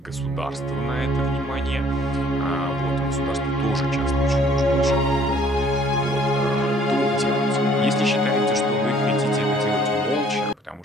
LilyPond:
<<
  \new Staff \with { instrumentName = "Violin section" } { \time 6/8 \key des \major \tempo 4. = 46 << { r2. | r4. des''4 bes''8 | aes''4. f''4 ges''8~ | ges''4 f''8 ges''4 aes''8 | } \\ { r8 aes'4. aes'4~ | aes'8 aes'4 r8 aes'4 | r2. | r2. | } >> }
  \new Staff \with { instrumentName = "Violin section" } { \time 6/8 \key des \major << { r8 f'4. f'4~ | f'8 f'4. f'4 | des''2.~ | des''4. c''4. | } \\ { r2. | r2. | aes'2.~ | aes'2. | } >> }
  \new Staff \with { instrumentName = "Viola section" } { \time 6/8 \key des \major << { r2. | r2. | f'2. | ees'2. | } \\ { r8 des'4. des'4~ | des'8 des'4. des'4 | aes2.~ | aes2. | } >> }
  \new Staff \with { instrumentName = "Cello section" } { \clef bass \time 6/8 \key des \major des4. des4. | des4. des4. | des2.~ | des2. | }
  \new Staff \with { instrumentName = "Double bass section" } { \clef bass \time 6/8 \key des \major des,4. des,4. | des,4. des,4. | des,4 r2 | r2. | }
>>